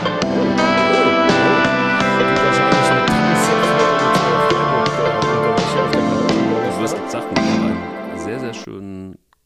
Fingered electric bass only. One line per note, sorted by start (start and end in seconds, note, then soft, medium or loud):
0.00 0.12 A1 loud
0.22 0.99 C2 loud
1.29 1.55 C2 loud
1.65 1.90 C2 medium
2.00 2.26 C2 loud
2.36 2.62 C2 medium
2.72 2.98 C2 loud
3.08 3.85 D2 medium
4.15 4.41 D2 loud
4.50 4.76 D2 medium
4.86 5.12 D2 loud
5.22 5.48 D2 medium
5.58 5.95 D2 medium
5.93 6.19 G1 medium
6.29 6.50 A1 loud
7.36 7.70 A1 medium